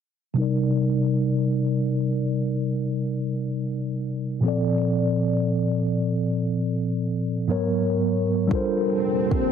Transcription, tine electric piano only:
0.34 4.38 C3 medium
0.34 4.39 G3 medium
0.34 4.40 D#4 medium
0.40 4.41 A#4 medium
0.40 4.42 D5 medium
4.41 7.44 A#2 medium
4.41 7.45 F3 medium
4.41 7.45 C4 medium
4.46 7.46 A4 medium
4.46 7.47 D5 medium
7.48 8.50 G#2 medium
7.48 8.51 F#3 medium
7.48 8.51 B3 medium
7.48 8.52 A#4 medium
7.48 8.52 C#5 medium
8.47 9.51 G3 medium
8.47 9.51 D4 medium
8.47 9.51 F4 medium
8.52 9.51 A4 medium
8.52 9.51 A#4 medium
8.52 9.51 C5 medium

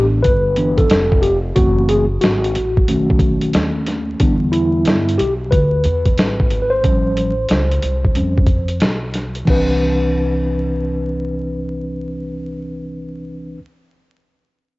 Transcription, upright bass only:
0.00 0.22 A1 medium
0.25 0.87 G1 medium
0.90 1.53 F1 medium
1.57 2.19 F#1 medium
2.22 2.53 G#1 medium
2.56 2.87 A1 medium
2.89 3.51 B1 medium
3.54 4.17 D#2 medium
4.20 4.83 E2 medium
4.86 5.17 G2 medium
5.19 5.53 B1 medium
5.53 5.83 D2 medium
5.85 6.16 E2 medium
6.18 6.81 G#1 medium
6.84 7.47 A1 medium
7.50 7.81 C#2 medium
7.83 8.14 C2 medium
8.16 8.79 F2 medium
8.82 9.44 B1 medium
9.48 13.57 C2 medium

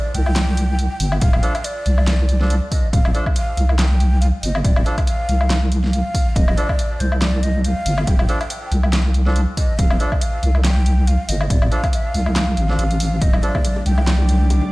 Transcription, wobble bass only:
0.14 0.89 C2 medium
1.00 1.20 G1 loud
1.22 1.42 D1 loud
1.86 2.61 C2 medium
2.93 3.13 D1 loud
3.57 4.32 C2 medium
4.43 4.63 G1 loud
4.64 4.84 D1 loud
5.29 6.03 C2 medium
6.36 6.56 D1 loud
7.00 7.75 C2 medium
7.86 8.06 G1 loud
8.07 8.27 D1 loud
8.71 9.46 C2 medium
9.79 9.99 D1 loud
10.43 11.18 C2 medium
11.29 11.49 G1 loud
11.50 11.70 D1 loud
12.14 12.57 C2 medium
12.57 12.77 A1 medium
12.78 13.20 A1 loud
13.21 13.41 D1 loud
13.86 14.60 C2 medium

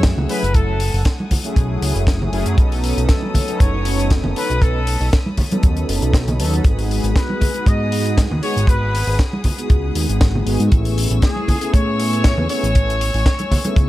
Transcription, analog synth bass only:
0.00 0.14 F#2 medium
0.17 0.27 C#2 medium
0.43 0.90 F#1 medium
0.94 1.04 F#1 medium
1.56 1.78 B1 medium
1.82 1.93 C#2 medium
1.95 2.29 F#1 medium
2.33 2.44 F#1 medium
2.46 2.56 F#2 medium
2.58 2.93 B1 medium
2.97 3.07 B1 loud
3.60 4.21 F#1 medium
4.24 4.34 F#1 medium
4.50 4.97 B1 medium
5.01 5.10 B1 loud
5.63 5.85 D#2 medium
5.89 6.00 F#1 medium
6.02 6.41 B1 medium
6.39 6.61 D#2 medium
6.64 7.00 G#1 medium
7.04 7.14 G#1 loud
7.66 8.27 G#2 medium
8.31 8.41 D#2 medium
8.57 9.04 G#1 medium
9.07 9.17 G#1 loud
9.70 9.91 C#2 medium
9.95 10.07 D#2 medium
10.09 10.43 G#1 medium
10.46 10.58 G#1 medium
10.60 10.70 G#2 medium
10.72 11.07 A1 medium
11.11 11.21 A1 loud
11.74 12.34 A2 medium
12.38 12.48 E2 medium
12.63 13.10 A1 medium
13.14 13.24 A1 loud
13.76 13.89 C#2 medium

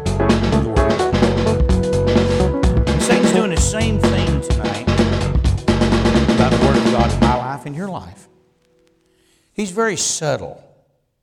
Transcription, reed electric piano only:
0.06 0.15 F#3 medium
0.42 0.51 F#3 medium
0.52 0.58 A3 loud
0.99 1.09 F#4 loud
1.23 1.45 F#3 loud
1.46 1.52 A3 loud
1.70 2.16 F#3 medium
2.17 2.23 F#3 medium
2.40 2.46 F#3 loud
2.54 2.63 C#4 medium
2.64 2.75 F#3 medium
2.77 2.81 E3 medium
3.10 3.33 F#3 medium
3.34 3.40 F#3 loud

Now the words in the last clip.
of the Word of God. And Satan's doing the same thing tonight about the Word of God in my life and your life. He's very subtle.